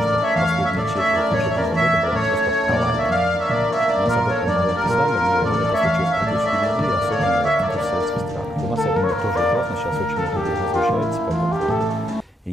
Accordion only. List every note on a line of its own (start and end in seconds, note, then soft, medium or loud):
0.00 0.23 D5 loud
0.23 0.34 E5 medium
0.36 0.64 F5 loud
0.65 0.70 E5 medium
0.77 0.97 D5 medium
0.97 1.16 E5 loud
1.15 1.33 D5 medium
1.33 1.50 C#5 loud
1.50 1.55 E5 medium
1.56 1.64 D5 medium
1.76 2.03 E5 loud
2.02 2.14 D5 medium
2.15 2.72 C#5 loud
2.71 2.99 D5 loud
2.98 3.09 E5 medium
3.11 3.36 F5 loud
3.40 3.51 E5 medium
3.50 3.71 D5 medium
3.73 3.90 E5 medium
3.89 4.08 D5 medium
4.08 4.29 A#4 loud
4.29 4.48 C#5 medium
4.48 4.76 D5 medium
4.76 4.87 A#4 medium
4.89 5.41 A#4 medium
5.44 5.72 D5 medium
5.74 5.85 E5 medium
5.84 6.12 F5 loud
6.12 6.24 E5 loud
6.26 6.46 D5 medium
6.45 6.63 E5 medium
6.63 6.80 D5 medium
6.82 7.09 D5 loud
7.10 7.21 C#5 medium
7.22 7.41 F5 loud
7.45 7.62 E5 loud
7.62 7.68 D5 medium
7.68 7.75 C#5 medium
7.76 8.15 D5 medium